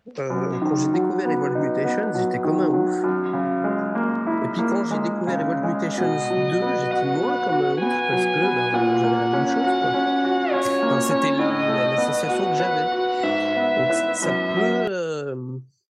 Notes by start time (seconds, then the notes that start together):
0.30 F#2
0.61 D#3
0.94 F#3
1.25 B3
1.55 D#4
1.85 B3
2.15 F#3
2.44 D#3
2.74 F#3
3.04 F#2
3.33 C#3
3.64 G#3
3.95 A#3
4.27 E4
4.59 A#3
4.91 G#3
5.27 C#3
5.63 G#3
5.97 B2 D#5
6.30 F#3
6.62 B3
6.91 F#4 F#5
7.22 B3
7.52 F#4
7.82 B3 G#5
8.12 F#3
8.43 B3
8.74 A#2 F#5
9.04 A#3
9.33 C#4
9.64 F#4
9.94 C#4
10.24 F#4
10.52 C#4 C#5
10.82 A#3
11.10 C#4
11.38 A2 D#5
11.68 A3
11.98 B3
12.27 F#4 F#5
12.60 B4
12.92 F#4
13.23 G#2 E5
13.56 B3
13.89 E4 B4
14.21 F#2 E5
14.57 F#3